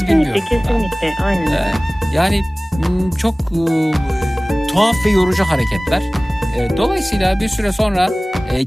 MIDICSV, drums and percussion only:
0, 0, Header, 1, 2, 480
1, 0, Start_track
1, 0, Key_signature, 2, "minor"
1, 0, Tempo, 550459
1, 80, Time_signature, 4, 2, 24, 8
1, 7470, End_track
2, 0, Start_track
2, 0, Title_t, "Drums"
2, 80, Note_on_c, 9, 36, 125
2, 80, Note_on_c, 9, 82, 87
2, 82, Note_on_c, 9, 64, 78
2, 167, Note_off_c, 9, 36, 0
2, 167, Note_off_c, 9, 82, 0
2, 169, Note_off_c, 9, 64, 0
2, 207, Note_on_c, 9, 82, 52
2, 294, Note_off_c, 9, 82, 0
2, 320, Note_on_c, 9, 46, 58
2, 320, Note_on_c, 9, 82, 94
2, 407, Note_off_c, 9, 46, 0
2, 407, Note_off_c, 9, 82, 0
2, 453, Note_on_c, 9, 82, 54
2, 456, Note_on_c, 9, 63, 83
2, 540, Note_off_c, 9, 82, 0
2, 543, Note_off_c, 9, 63, 0
2, 560, Note_on_c, 9, 82, 75
2, 561, Note_on_c, 9, 36, 110
2, 647, Note_off_c, 9, 82, 0
2, 649, Note_off_c, 9, 36, 0
2, 690, Note_on_c, 9, 63, 77
2, 693, Note_on_c, 9, 82, 56
2, 778, Note_off_c, 9, 63, 0
2, 780, Note_off_c, 9, 82, 0
2, 801, Note_on_c, 9, 46, 60
2, 801, Note_on_c, 9, 82, 100
2, 803, Note_on_c, 9, 37, 98
2, 888, Note_off_c, 9, 46, 0
2, 888, Note_off_c, 9, 82, 0
2, 891, Note_off_c, 9, 37, 0
2, 936, Note_on_c, 9, 82, 53
2, 1023, Note_off_c, 9, 82, 0
2, 1039, Note_on_c, 9, 82, 82
2, 1040, Note_on_c, 9, 36, 119
2, 1126, Note_off_c, 9, 82, 0
2, 1127, Note_off_c, 9, 36, 0
2, 1168, Note_on_c, 9, 82, 56
2, 1170, Note_on_c, 9, 63, 82
2, 1255, Note_off_c, 9, 82, 0
2, 1257, Note_off_c, 9, 63, 0
2, 1279, Note_on_c, 9, 37, 101
2, 1279, Note_on_c, 9, 46, 53
2, 1279, Note_on_c, 9, 82, 91
2, 1366, Note_off_c, 9, 37, 0
2, 1366, Note_off_c, 9, 46, 0
2, 1366, Note_off_c, 9, 82, 0
2, 1409, Note_on_c, 9, 82, 52
2, 1496, Note_off_c, 9, 82, 0
2, 1518, Note_on_c, 9, 39, 102
2, 1519, Note_on_c, 9, 36, 98
2, 1522, Note_on_c, 9, 82, 74
2, 1526, Note_on_c, 9, 63, 76
2, 1526, Note_on_c, 9, 64, 76
2, 1606, Note_off_c, 9, 36, 0
2, 1606, Note_off_c, 9, 39, 0
2, 1610, Note_off_c, 9, 82, 0
2, 1613, Note_off_c, 9, 63, 0
2, 1613, Note_off_c, 9, 64, 0
2, 1651, Note_on_c, 9, 36, 88
2, 1654, Note_on_c, 9, 82, 62
2, 1738, Note_off_c, 9, 36, 0
2, 1741, Note_off_c, 9, 82, 0
2, 1759, Note_on_c, 9, 64, 77
2, 1760, Note_on_c, 9, 37, 99
2, 1760, Note_on_c, 9, 46, 58
2, 1760, Note_on_c, 9, 82, 94
2, 1846, Note_off_c, 9, 64, 0
2, 1847, Note_off_c, 9, 37, 0
2, 1847, Note_off_c, 9, 46, 0
2, 1847, Note_off_c, 9, 82, 0
2, 1894, Note_on_c, 9, 82, 54
2, 1981, Note_off_c, 9, 82, 0
2, 1999, Note_on_c, 9, 82, 89
2, 2000, Note_on_c, 9, 36, 123
2, 2002, Note_on_c, 9, 64, 79
2, 2087, Note_off_c, 9, 36, 0
2, 2087, Note_off_c, 9, 82, 0
2, 2089, Note_off_c, 9, 64, 0
2, 2127, Note_on_c, 9, 82, 53
2, 2214, Note_off_c, 9, 82, 0
2, 2239, Note_on_c, 9, 46, 57
2, 2239, Note_on_c, 9, 82, 96
2, 2326, Note_off_c, 9, 46, 0
2, 2326, Note_off_c, 9, 82, 0
2, 2374, Note_on_c, 9, 82, 55
2, 2376, Note_on_c, 9, 63, 86
2, 2461, Note_off_c, 9, 82, 0
2, 2463, Note_off_c, 9, 63, 0
2, 2479, Note_on_c, 9, 39, 95
2, 2481, Note_on_c, 9, 36, 106
2, 2481, Note_on_c, 9, 82, 78
2, 2566, Note_off_c, 9, 39, 0
2, 2568, Note_off_c, 9, 82, 0
2, 2569, Note_off_c, 9, 36, 0
2, 2610, Note_on_c, 9, 63, 81
2, 2612, Note_on_c, 9, 82, 56
2, 2697, Note_off_c, 9, 63, 0
2, 2700, Note_off_c, 9, 82, 0
2, 2721, Note_on_c, 9, 46, 57
2, 2721, Note_on_c, 9, 82, 103
2, 2808, Note_off_c, 9, 46, 0
2, 2808, Note_off_c, 9, 82, 0
2, 2857, Note_on_c, 9, 82, 52
2, 2944, Note_off_c, 9, 82, 0
2, 2960, Note_on_c, 9, 36, 125
2, 2960, Note_on_c, 9, 82, 79
2, 3047, Note_off_c, 9, 82, 0
2, 3048, Note_off_c, 9, 36, 0
2, 3089, Note_on_c, 9, 82, 60
2, 3090, Note_on_c, 9, 63, 84
2, 3176, Note_off_c, 9, 82, 0
2, 3177, Note_off_c, 9, 63, 0
2, 3199, Note_on_c, 9, 37, 99
2, 3200, Note_on_c, 9, 46, 53
2, 3200, Note_on_c, 9, 82, 91
2, 3287, Note_off_c, 9, 37, 0
2, 3287, Note_off_c, 9, 46, 0
2, 3287, Note_off_c, 9, 82, 0
2, 3330, Note_on_c, 9, 82, 54
2, 3417, Note_off_c, 9, 82, 0
2, 3439, Note_on_c, 9, 36, 101
2, 3439, Note_on_c, 9, 39, 99
2, 3443, Note_on_c, 9, 82, 73
2, 3446, Note_on_c, 9, 63, 77
2, 3446, Note_on_c, 9, 64, 76
2, 3526, Note_off_c, 9, 36, 0
2, 3526, Note_off_c, 9, 39, 0
2, 3530, Note_off_c, 9, 82, 0
2, 3534, Note_off_c, 9, 63, 0
2, 3534, Note_off_c, 9, 64, 0
2, 3571, Note_on_c, 9, 36, 92
2, 3571, Note_on_c, 9, 37, 96
2, 3574, Note_on_c, 9, 82, 60
2, 3658, Note_off_c, 9, 36, 0
2, 3658, Note_off_c, 9, 37, 0
2, 3661, Note_off_c, 9, 82, 0
2, 3679, Note_on_c, 9, 64, 80
2, 3680, Note_on_c, 9, 46, 60
2, 3680, Note_on_c, 9, 82, 99
2, 3681, Note_on_c, 9, 37, 99
2, 3766, Note_off_c, 9, 64, 0
2, 3768, Note_off_c, 9, 37, 0
2, 3768, Note_off_c, 9, 46, 0
2, 3768, Note_off_c, 9, 82, 0
2, 3813, Note_on_c, 9, 37, 98
2, 3814, Note_on_c, 9, 82, 54
2, 3901, Note_off_c, 9, 37, 0
2, 3901, Note_off_c, 9, 82, 0
2, 3919, Note_on_c, 9, 82, 90
2, 3920, Note_on_c, 9, 36, 127
2, 3922, Note_on_c, 9, 64, 79
2, 4007, Note_off_c, 9, 82, 0
2, 4008, Note_off_c, 9, 36, 0
2, 4009, Note_off_c, 9, 64, 0
2, 4047, Note_on_c, 9, 82, 55
2, 4134, Note_off_c, 9, 82, 0
2, 4160, Note_on_c, 9, 46, 56
2, 4160, Note_on_c, 9, 82, 94
2, 4247, Note_off_c, 9, 46, 0
2, 4247, Note_off_c, 9, 82, 0
2, 4294, Note_on_c, 9, 82, 58
2, 4295, Note_on_c, 9, 63, 87
2, 4381, Note_off_c, 9, 82, 0
2, 4382, Note_off_c, 9, 63, 0
2, 4401, Note_on_c, 9, 36, 108
2, 4401, Note_on_c, 9, 82, 79
2, 4488, Note_off_c, 9, 82, 0
2, 4489, Note_off_c, 9, 36, 0
2, 4530, Note_on_c, 9, 63, 80
2, 4533, Note_on_c, 9, 82, 55
2, 4617, Note_off_c, 9, 63, 0
2, 4620, Note_off_c, 9, 82, 0
2, 4641, Note_on_c, 9, 46, 60
2, 4641, Note_on_c, 9, 82, 99
2, 4643, Note_on_c, 9, 37, 95
2, 4728, Note_off_c, 9, 46, 0
2, 4728, Note_off_c, 9, 82, 0
2, 4731, Note_off_c, 9, 37, 0
2, 4776, Note_on_c, 9, 82, 53
2, 4864, Note_off_c, 9, 82, 0
2, 4880, Note_on_c, 9, 36, 121
2, 4880, Note_on_c, 9, 82, 80
2, 4967, Note_off_c, 9, 82, 0
2, 4968, Note_off_c, 9, 36, 0
2, 5009, Note_on_c, 9, 82, 59
2, 5010, Note_on_c, 9, 63, 85
2, 5096, Note_off_c, 9, 82, 0
2, 5097, Note_off_c, 9, 63, 0
2, 5120, Note_on_c, 9, 37, 102
2, 5120, Note_on_c, 9, 46, 52
2, 5120, Note_on_c, 9, 82, 91
2, 5207, Note_off_c, 9, 37, 0
2, 5207, Note_off_c, 9, 46, 0
2, 5207, Note_off_c, 9, 82, 0
2, 5250, Note_on_c, 9, 82, 53
2, 5337, Note_off_c, 9, 82, 0
2, 5359, Note_on_c, 9, 36, 104
2, 5359, Note_on_c, 9, 39, 101
2, 5363, Note_on_c, 9, 82, 77
2, 5366, Note_on_c, 9, 63, 78
2, 5366, Note_on_c, 9, 64, 76
2, 5446, Note_off_c, 9, 36, 0
2, 5446, Note_off_c, 9, 39, 0
2, 5450, Note_off_c, 9, 82, 0
2, 5453, Note_off_c, 9, 63, 0
2, 5453, Note_off_c, 9, 64, 0
2, 5491, Note_on_c, 9, 36, 95
2, 5493, Note_on_c, 9, 82, 60
2, 5578, Note_off_c, 9, 36, 0
2, 5581, Note_off_c, 9, 82, 0
2, 5598, Note_on_c, 9, 64, 78
2, 5600, Note_on_c, 9, 37, 100
2, 5600, Note_on_c, 9, 46, 61
2, 5600, Note_on_c, 9, 82, 94
2, 5686, Note_off_c, 9, 64, 0
2, 5687, Note_off_c, 9, 46, 0
2, 5687, Note_off_c, 9, 82, 0
2, 5688, Note_off_c, 9, 37, 0
2, 5733, Note_on_c, 9, 82, 52
2, 5820, Note_off_c, 9, 82, 0
2, 5839, Note_on_c, 9, 82, 89
2, 5840, Note_on_c, 9, 36, 127
2, 5843, Note_on_c, 9, 64, 80
2, 5926, Note_off_c, 9, 82, 0
2, 5927, Note_off_c, 9, 36, 0
2, 5930, Note_off_c, 9, 64, 0
2, 5967, Note_on_c, 9, 82, 53
2, 6054, Note_off_c, 9, 82, 0
2, 6080, Note_on_c, 9, 46, 54
2, 6080, Note_on_c, 9, 82, 96
2, 6167, Note_off_c, 9, 46, 0
2, 6167, Note_off_c, 9, 82, 0
2, 6214, Note_on_c, 9, 82, 56
2, 6216, Note_on_c, 9, 63, 87
2, 6301, Note_off_c, 9, 82, 0
2, 6304, Note_off_c, 9, 63, 0
2, 6320, Note_on_c, 9, 82, 76
2, 6321, Note_on_c, 9, 36, 110
2, 6407, Note_off_c, 9, 82, 0
2, 6409, Note_off_c, 9, 36, 0
2, 6451, Note_on_c, 9, 63, 83
2, 6453, Note_on_c, 9, 82, 57
2, 6538, Note_off_c, 9, 63, 0
2, 6541, Note_off_c, 9, 82, 0
2, 6561, Note_on_c, 9, 46, 59
2, 6561, Note_on_c, 9, 82, 102
2, 6648, Note_off_c, 9, 46, 0
2, 6648, Note_off_c, 9, 82, 0
2, 6697, Note_on_c, 9, 82, 52
2, 6784, Note_off_c, 9, 82, 0
2, 6801, Note_on_c, 9, 36, 118
2, 6801, Note_on_c, 9, 82, 81
2, 6888, Note_off_c, 9, 36, 0
2, 6888, Note_off_c, 9, 82, 0
2, 6930, Note_on_c, 9, 63, 84
2, 6930, Note_on_c, 9, 82, 58
2, 7017, Note_off_c, 9, 82, 0
2, 7018, Note_off_c, 9, 63, 0
2, 7040, Note_on_c, 9, 37, 98
2, 7040, Note_on_c, 9, 46, 52
2, 7040, Note_on_c, 9, 82, 86
2, 7127, Note_off_c, 9, 37, 0
2, 7128, Note_off_c, 9, 46, 0
2, 7128, Note_off_c, 9, 82, 0
2, 7171, Note_on_c, 9, 82, 52
2, 7258, Note_off_c, 9, 82, 0
2, 7279, Note_on_c, 9, 36, 96
2, 7280, Note_on_c, 9, 39, 97
2, 7284, Note_on_c, 9, 82, 72
2, 7287, Note_on_c, 9, 63, 82
2, 7287, Note_on_c, 9, 64, 75
2, 7366, Note_off_c, 9, 36, 0
2, 7367, Note_off_c, 9, 39, 0
2, 7371, Note_off_c, 9, 82, 0
2, 7375, Note_off_c, 9, 63, 0
2, 7375, Note_off_c, 9, 64, 0
2, 7412, Note_on_c, 9, 36, 93
2, 7412, Note_on_c, 9, 37, 99
2, 7415, Note_on_c, 9, 82, 59
2, 7470, Note_off_c, 9, 36, 0
2, 7470, Note_off_c, 9, 37, 0
2, 7470, Note_off_c, 9, 82, 0
2, 7470, End_track
0, 0, End_of_file